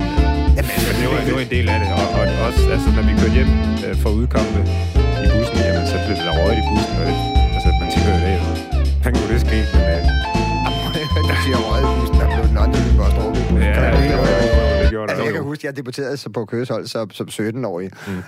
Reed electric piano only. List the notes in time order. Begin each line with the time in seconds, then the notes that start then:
0.17 C4 E4 F4 A4
0.93 C4 E4 F4 A4
1.66 C4 E4 F4 B4
2.26 C4 E4 F4 A4
3.02 B3 C#4 E4 G4
3.62 B3 C#4 E4 G4
4.35 B3 C#4 E4 G4
4.94 C4 D4 F4 G#4
5.71 C4 D4 F4 G#4
6.45 C4 D4 F4 G#4
7.04 C4 D4 F4 G#4
7.81 B3 C#4 E4 G4
8.40 B3 C#4 E4 G4
9.13 B3 C#4 E4 G4
9.73 C4 E4 F4 A4
10.50 B3 C4 E4 F4
11.23 C4 E4 F4 A4
11.83 C4 E4 F4 A4
12.59 C4 E4 F4 A4
13.19 C4 E4 F4 A4
13.62 A5
13.79 G5
13.91 E3 C#4 G4 B4 E5
14.22 C#5
14.52 C4 E4 F4 A4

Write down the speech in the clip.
Uh, Jamen, altså, Men det var, det var en del af det, og, og også, altså, når vi kørte hjem øh, for udkampe i bussen, jamen, så blev det der røget i bussen, og det, altså, man tænker jo i dag, hvordan kunne det ske, men... Øh, Jamen, du siger røget i bussen, der blev den Antolyn bare strukket i bussen. Ja, kan det, jo, jo, jo, jo. det gjorde altså, jeg kan huske, jeg debuterede så på køreshold som, som 17-årig, mm.